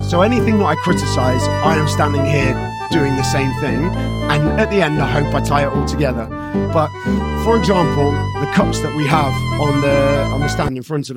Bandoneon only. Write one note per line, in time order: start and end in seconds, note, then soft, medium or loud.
0.11 0.47 G4 medium
0.11 0.47 G5 loud
0.50 0.74 A4 medium
0.50 0.73 A5 medium
0.76 0.99 B4 medium
0.76 0.99 B5 loud
1.02 1.25 G4 medium
1.02 1.25 G5 medium
1.27 1.39 E4 medium
1.27 1.39 E5 medium
1.41 1.87 D4 medium
1.41 1.90 D5 loud
1.91 2.03 D4 medium
1.91 2.02 D5 medium
2.17 2.52 E4 medium
2.17 2.55 E5 loud
2.55 2.66 F#4 medium
2.55 2.66 F#5 loud
2.80 2.86 G4 medium
2.80 2.85 G5 loud
2.93 3.16 F#4 medium
2.93 3.18 F#5 loud
3.18 3.48 G4 medium
3.18 3.50 G5 loud
3.50 3.56 B5 medium
3.56 3.80 A4 medium
3.56 3.82 A5 loud
3.82 3.88 B4 medium
3.82 3.88 B5 medium
3.95 4.07 C4 medium
3.95 4.06 C5 medium
4.21 4.57 D4 medium
4.21 4.56 D5 loud
4.60 4.83 E4 medium
4.60 4.83 E5 medium
4.86 5.21 F#4 medium
4.86 5.21 F#5 medium
5.24 5.36 C5 medium
5.24 5.35 C6 medium
5.51 5.99 C4 medium
5.51 5.99 C5 medium
6.04 6.28 C4 medium
6.04 6.27 C5 medium
6.30 6.65 D4 medium
6.30 6.65 D5 medium
6.69 6.80 E4 medium
6.69 6.80 E5 medium
6.94 7.18 F#4 medium
6.94 7.17 F#5 medium
7.20 7.43 G4 medium
7.20 7.43 G5 medium
7.46 7.57 E4 medium
7.46 7.57 E5 medium
7.59 7.65 B3 medium
7.59 7.64 B4 medium
7.71 7.95 D4 medium
7.71 7.95 D5 medium
7.97 8.03 D4 medium
7.97 8.02 D5 medium
8.10 8.21 F#4 medium
8.10 8.21 F#5 medium
8.35 8.71 G4 medium
8.35 8.70 G5 loud
8.73 8.97 A4 medium
8.73 8.99 A5 medium
9.00 9.11 B4 medium
9.00 9.11 B5 medium
9.26 9.37 G4 medium
9.26 9.37 G5 medium
9.51 9.57 E4 medium
9.51 9.57 E5 medium
9.65 10.11 D4 medium
9.65 10.11 D5 loud
10.16 10.27 E4 medium
10.16 10.27 E5 medium
10.41 10.69 F#4 medium
10.41 10.69 F#5 loud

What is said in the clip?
So anything that I criticize, I am standing here doing the same thing. And at the end, I hope I tie it all together. But for example, the cups that we have on the, on the stand in front of